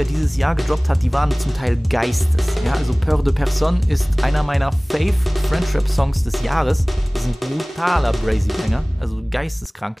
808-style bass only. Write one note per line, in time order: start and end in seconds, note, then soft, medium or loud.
0.00 0.22 A1 medium
0.23 0.79 A1 loud
0.77 0.96 D2 medium
0.95 1.21 A1 loud
1.22 1.50 A1 loud
1.49 1.57 G1 loud
2.21 2.37 D2 medium
2.39 2.65 A1 medium
2.66 2.92 A1 medium
2.93 3.09 C2 medium
3.10 3.66 G1 loud
3.64 3.84 B1 loud
3.82 4.08 G1 loud
4.10 4.38 G1 loud
4.36 4.45 E1 loud
5.08 5.24 B1 loud
5.26 5.52 G1 medium
5.53 5.97 G1 medium
5.98 6.53 E1 loud
6.52 6.71 A1 medium
6.70 6.96 E1 loud
6.97 7.25 E1 loud
7.24 7.32 D1 loud
7.96 8.15 A1 loud
8.14 8.30 D1 medium
8.31 8.40 A1 loud
8.67 8.84 D1 loud
8.85 9.66 A1 medium